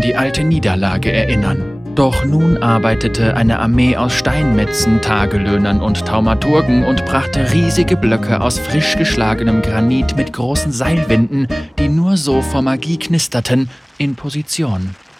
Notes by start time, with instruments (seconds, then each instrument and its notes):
0.00 upright bass A#1, nylon-string guitar A#2, clarinet D#5
0.12 nylon-string guitar A#3 C#4 G4
0.25 clarinet C#5
0.36 upright bass D#3, clarinet C5
0.52 upright bass F2, nylon-string guitar F2 D#3 A3 C4
0.90 upright bass C2, nylon-string guitar D#3 A3 C4
1.06 upright bass C2, nylon-string guitar C3, clarinet D5
1.29 nylon-string guitar D#3 A3 C4, clarinet C5
1.42 upright bass C2, clarinet A#4
1.59 upright bass A#1, nylon-string guitar A#2 F3 G#3 D4
1.85 nylon-string guitar F3 G#3 D4
1.97 upright bass F2
2.13 upright bass F2, nylon-string guitar F2, clarinet C5
2.28 nylon-string guitar F3 G#3 D4
2.39 clarinet A#4
2.50 upright bass A#2
2.67 nylon-string guitar A#2 F3 G#3 D4, clarinet G#4
2.92 upright bass A#1
3.04 nylon-string guitar F3 G#3 D4
3.20 upright bass C2, nylon-string guitar F2
3.45 upright bass D2, nylon-string guitar F3 G#3 D4
3.72 upright bass D#2, nylon-string guitar D#3 A#3 C4 G4, cavaquinho D#4 G4 C5 D#5
3.87 cavaquinho G4 C5 D#5
3.99 nylon-string guitar A#3 C4 G4, muted cavaquinho stroke
4.10 upright bass A#1, cavaquinho G4 C5 D#5
4.26 upright bass A#1, nylon-string guitar A#2, cavaquinho D#4 G4 C5 D#5, clarinet C5
4.41 nylon-string guitar A#3 C4 G4, cavaquinho G4 C5 D#5
4.51 cavaquinho D#4 G4 C5 D#5, clarinet A#4
4.64 upright bass D#3, clarinet G#4
4.80 upright bass D#2, nylon-string guitar D#3 G#3 C4 G4, cavaquinho G#4 C5 D#5 G5
4.93 cavaquinho C5 D#5 G5
5.06 clarinet G4, muted cavaquinho stroke
5.17 upright bass D#2, nylon-string guitar G#3 C4 G4, clarinet A#4, cavaquinho C5 D#5 G5
5.34 upright bass D#2, nylon-string guitar D#3, clarinet G#4
5.48 cavaquinho C5 D#5 G5
5.59 nylon-string guitar G#3 C4 G4, cavaquinho G#4 C5 D#5 G5
5.71 upright bass D#2, cavaquinho C5 D#5 G5
5.87 upright bass F2, nylon-string guitar F3 C4 D#4 G#4, cavaquinho F4 G#4 C5 D#5
6.01 cavaquinho G#4 C5 D#5
6.13 nylon-string guitar C4 D#4 G#4, muted cavaquinho stroke
6.25 upright bass C2, cavaquinho G#4 C5 D#5
6.41 upright bass C2, nylon-string guitar C3, cavaquinho F4 G#4 C5 D#5, clarinet D#5
6.55 nylon-string guitar C4 D#4 G#4, cavaquinho G#4 C5 D#5
6.66 cavaquinho F4 G#4 C5 D#5, clarinet D5
6.80 upright bass F3, clarinet C#5
6.94 upright bass F2, nylon-string guitar F3 C4 C#4 G#4, cavaquinho F4 C5 C#5 F5
7.09 cavaquinho C5 C#5 F5
7.21 clarinet C5, muted cavaquinho stroke
7.33 upright bass G#1, nylon-string guitar C4 C#4 G#4, cavaquinho C5 C#5 F5, clarinet D#5
7.49 upright bass G#1, nylon-string guitar F3, clarinet C#5
7.63 cavaquinho C5 C#5 F5
7.74 nylon-string guitar C4 C#4 G#4, cavaquinho F4 C5 C#5 F5
7.87 upright bass G2, cavaquinho C5 C#5 F5
8.02 upright bass G#2, nylon-string guitar G#2 G3 C4 D#4, cavaquinho G#4 C5 D#5 G5
8.17 cavaquinho C5 D#5 G5
8.29 nylon-string guitar G3 C4 D#4, muted cavaquinho stroke
8.40 upright bass D#2, cavaquinho C5 D#5 G5
8.55 upright bass D#2, nylon-string guitar D#3, cavaquinho G#4 C5 D#5, clarinet C5
8.59 cavaquinho G5
8.69 nylon-string guitar G3 C4 D#4, clarinet D5, cavaquinho D#5 G5
8.74 cavaquinho C5
8.81 cavaquinho G#4 C5 D#5 G5, clarinet D#5
8.94 upright bass G#3
9.09 upright bass A#1, nylon-string guitar A#2 F3 G#3 D#4, clarinet G#4, cavaquinho G#4 A#4 D#5 F5
9.24 cavaquinho A#4 D#5 F5
9.35 clarinet A#4, muted cavaquinho stroke
9.47 upright bass F2, nylon-string guitar F3 G#3 D#4, cavaquinho A#4 D#5 F5
9.63 upright bass F2, nylon-string guitar F2
9.77 cavaquinho A#4 D#5 F5
9.88 nylon-string guitar F3 G#3 D#4, cavaquinho G#4 A#4 D#5 F5
10.01 upright bass D2, cavaquinho A#4 D#5 F5
10.16 upright bass D#2, nylon-string guitar A#3 D4 D#4, cavaquinho A#4 D5 D#5, clarinet D#5
10.54 upright bass D#2, nylon-string guitar A#3 D4 D#4, cavaquinho A#4 D5 D#5, clarinet D#5
10.84 upright bass D#2, nylon-string guitar A#3 D4 D#4, cavaquinho A#4 D5 D#5, clarinet D#5
10.96 upright bass D#2, nylon-string guitar A#3 D4 D#4, cavaquinho A#4 D5 D#5, clarinet D#5
11.08 upright bass D#2, nylon-string guitar A#3 D4 D#4, cavaquinho A#4 D5 D#5, clarinet D#5
11.50 upright bass D#2, nylon-string guitar A#3 D4 D#4, cavaquinho A#4 D5 D#5, clarinet D#5
11.77 upright bass D#2, nylon-string guitar A#3 D4 D#4, cavaquinho A#4 D5 D#5, clarinet D#5
12.31 upright bass D#2, nylon-string guitar D#3 G3 A#3 D4, cavaquinho D4 G4 D5 D#5, clarinet D#4